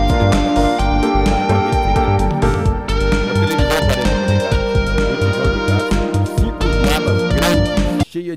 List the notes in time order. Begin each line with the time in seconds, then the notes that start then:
Already playing: A#3 D4 F4 F5
0.10 D4 F4 A#4, kick, closed hi-hat
0.21 G2
0.33 G1 F5, snare, clap, closed hi-hat
0.56 G1 D4 F4 A#4, open hi-hat
0.79 G1 G3 A4 A#4 G5, closed hi-hat
0.91 G1
1.03 A#3 G4 A4, closed hi-hat
1.14 G1
1.26 G1, snare, closed hi-hat
1.49 G2 A#3 G4 A4, closed hi-hat
1.72 kick, closed hi-hat
1.84 G1
1.96 A#3 G4 A4, kick, closed hi-hat
2.07 G2
2.19 G1, closed hi-hat, high tom
2.31 mid tom
2.42 G1 A#3 G4 A4, mid tom, open hi-hat
2.54 floor tom
2.66 G1 G3 D4 A#4 A5, kick, closed hi-hat
2.89 G1 A#4, closed hi-hat
3.01 G1, closed hi-hat
3.12 G1, snare, closed hi-hat
3.35 G2, closed hi-hat
3.47 closed hi-hat
3.58 G1 D5, kick, closed hi-hat
3.82 G2, kick, closed hi-hat
3.94 closed hi-hat
4.05 G1 C5, snare, closed hi-hat
4.28 G2, closed hi-hat
4.40 closed hi-hat
4.51 G1 D#4 F4 A#4, kick, closed hi-hat
4.75 G1, kick, closed hi-hat
4.86 G1, closed hi-hat
4.98 G1, snare, closed hi-hat
5.21 G2, closed hi-hat
5.33 closed hi-hat
5.45 G1, kick, closed hi-hat
5.68 G2, closed hi-hat
5.80 closed hi-hat
5.91 G1, snare, closed hi-hat
6.14 G2, closed hi-hat
6.26 closed hi-hat
6.38 G1 F3 A#3 D4, kick, closed hi-hat
6.61 G1 A#4, closed hi-hat
6.73 G1, closed hi-hat
6.84 G1, snare, closed hi-hat
7.07 G2, closed hi-hat
7.19 closed hi-hat
7.31 G1 D5, kick, closed hi-hat
7.54 G2, kick, closed hi-hat
7.66 closed hi-hat
7.77 G1, snare, closed hi-hat
8.00 closed hi-hat